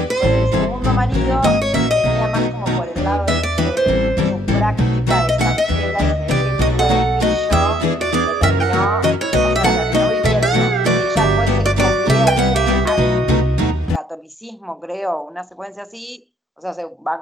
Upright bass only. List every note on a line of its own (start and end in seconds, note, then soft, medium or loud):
0.23 0.47 A1 medium
0.53 0.79 G1 medium
0.82 1.08 A1 medium
1.12 1.37 A#1 medium
1.43 1.69 G#1 medium
1.74 2.00 A#1 medium
2.04 2.77 B1 medium
2.96 3.69 E2 medium
3.86 4.11 A1 medium
4.17 4.43 G1 medium
4.48 4.74 A1 medium
4.79 5.51 B1 medium
5.69 5.94 E2 medium
5.99 6.25 D2 medium
6.29 6.55 C2 medium
6.59 7.32 B1 medium
7.51 8.24 E2 medium
8.41 9.15 F#2 medium
9.33 10.06 B1 medium
10.24 10.97 B1 medium
11.15 11.88 G1 medium
12.07 12.80 C2 medium
12.98 13.22 B1 medium
13.28 13.54 C2 medium
13.59 13.85 D#2 medium
13.88 13.96 E2 medium